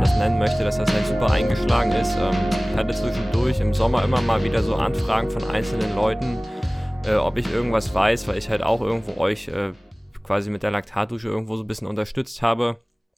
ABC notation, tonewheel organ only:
X:1
M:4/4
L:1/16
Q:1/4=73
K:Fphr
V:1 name="Tonewheel organ"
z4 z [A,CEF]8- [A,CEF]3 | z4 z [G,B,EG]8- [G,B,EG]3 | z4 z [A,CEF]8- [A,CEF]3 | z4 z [G,B,EG]8- [G,B,EG]3 |]